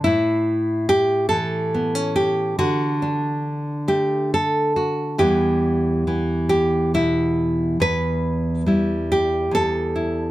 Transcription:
0.04 2.60 A2 medium
0.04 0.88 E4 medium
0.89 1.28 G4 loud
1.29 2.55 E3 medium
1.29 2.15 A4 loud
1.74 1.95 B3 medium
1.95 2.59 C#4 soft
2.16 2.58 G4 medium
2.59 5.20 D3 medium
2.59 3.88 F#4 medium
3.02 5.14 D4 medium
3.88 5.14 A3 medium
3.88 4.32 G4 medium
4.34 4.76 A4 medium
4.76 5.15 F#4 soft
5.18 7.79 E2 medium
5.18 6.07 E3 medium
5.18 8.66 G3 soft
5.18 6.07 B3 soft
5.18 6.48 G4 medium
6.07 8.66 E3 medium
6.07 8.67 B3 soft
6.49 6.94 G4 loud
6.94 7.76 B2 medium
6.94 7.81 E4 medium
7.80 9.50 E2 medium
7.80 9.10 B4 loud
8.66 10.31 G3 medium
8.66 9.95 E4 soft
9.12 9.53 G4 medium
9.51 10.31 E2 medium
9.51 10.31 A4 medium
9.96 10.31 E4 soft

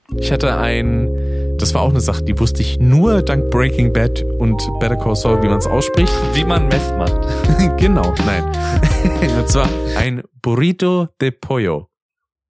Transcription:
0.09 0.82 A#1 medium
0.09 2.99 C#4 medium
0.09 3.00 F4 medium
0.13 3.02 G#4 medium
0.13 3.03 C5 medium
0.85 1.55 C#2 medium
1.58 2.28 D#2 medium
2.31 2.88 C#2 medium
2.91 muted fingered electric bass stroke soft
3.01 5.18 D#4 medium
3.01 5.20 G4 medium
3.05 3.75 C2 medium
3.05 5.21 A#4 medium
3.05 4.50 C5 medium
3.78 4.51 A#1 medium
4.51 5.21 G1 medium
4.51 4.73 G5 soft
4.51 4.73 A#5 medium
4.75 5.09 D#5 medium
4.75 5.09 G5 medium
5.11 5.25 C5 soft
5.11 5.46 D#5 medium
5.23 5.81 F1 medium
5.23 5.97 D#4 medium
5.23 5.98 F#4 medium
5.23 5.64 A4 medium
5.23 5.98 A4 medium
5.23 5.98 C5 medium
5.62 5.98 C5 medium
5.96 6.70 A#1 medium
5.96 6.29 C#4 medium
5.96 6.30 F4 medium
5.96 6.30 G#4 medium
5.96 6.37 G#4 loud
5.96 6.31 C5 medium
5.96 kick loud
5.96 closed hi-hat medium
6.22 snare soft
6.33 6.53 C#4 medium
6.33 6.53 F4 medium
6.33 6.73 G4 medium
6.33 6.54 G#4 medium
6.33 6.55 A#4 medium
6.33 closed hi-hat medium
6.56 6.61 C4 medium
6.56 7.77 F4 medium
6.56 7.77 G#4 medium
6.56 7.78 C5 medium
6.56 kick medium
6.62 7.80 C#4 medium
6.70 7.40 C2 medium
6.70 7.10 F4 medium
6.70 snare loud
6.70 closed hi-hat medium
7.07 7.46 D#4 medium
7.07 kick medium
7.07 closed hi-hat medium
7.44 8.14 C#2 medium
7.44 7.80 F4 medium
7.44 kick medium
7.44 closed hi-hat medium
7.81 8.15 G#4 medium
7.81 kick medium
7.81 closed hi-hat medium
8.04 closed hi-hat medium
8.17 8.86 D#2 medium
8.17 8.55 G4 medium
8.17 snare medium
8.17 closed hi-hat medium
8.54 8.79 F4 medium
8.54 closed hi-hat medium
8.76 10.03 D#4 medium
8.76 kick medium
8.89 9.60 C2 medium
8.89 9.22 D#4 medium
8.89 9.22 G4 medium
8.89 9.23 A#4 medium
8.89 9.24 C5 medium
8.89 kick loud
8.89 closed hi-hat medium
9.16 snare soft
9.25 9.45 D#4 medium
9.25 9.46 G4 medium
9.25 9.46 A#4 medium
9.25 9.47 D#5 medium
9.25 closed hi-hat medium
9.48 10.03 D#4 medium
9.48 10.03 G4 medium
9.48 10.03 A#4 medium
9.48 10.03 C5 medium
9.48 kick medium
9.63 10.03 A#1 medium
9.63 snare loud
9.63 closed hi-hat medium

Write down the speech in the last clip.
Ich hatte ein, das war auch eine Sache, die wusste ich nur dank Breaking Bad und Better Call Saul, wie man es ausspricht. Wie man Meth macht. genau, nein. und zwar ein Burrito de Pollo